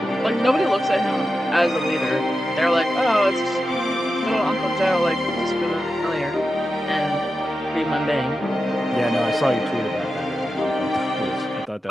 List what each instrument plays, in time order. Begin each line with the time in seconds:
Already playing: viola section D4
0.02 grand piano C2, double bass section C2, cello section C3, viola section D#3, violin section G4 C5 G5
1.05 grand piano G2, violin section F4
1.60 violin section G4 D#6
2.11 viola section C4, grand piano D#4 G4 D5, violin section C6
3.19 viola section F3, violin section G4
3.70 violin section F4 D6
4.22 grand piano D#2, cello section D#2, double bass section D#2, viola section D#3, violin section G4 C5 C6
4.78 viola section G3
5.28 grand piano A#2, viola section F4, violin section G4 A#4
5.81 violin section A#4 A#5
6.34 viola section G3 D#4, grand piano D#4 G4 D#5, violin section A#4 G5
6.87 viola section D5
7.39 viola section A#3 D#4, violin section G4 A#4
8.42 grand piano C2, double bass section C2, cello section C3, viola section D3 D#3, violin section G4 C5 D#5
9.49 grand piano G2
10.03 violin section F5
10.57 viola section D#3 D5, grand piano D#4 G4 D#5, violin section G4 C5 G5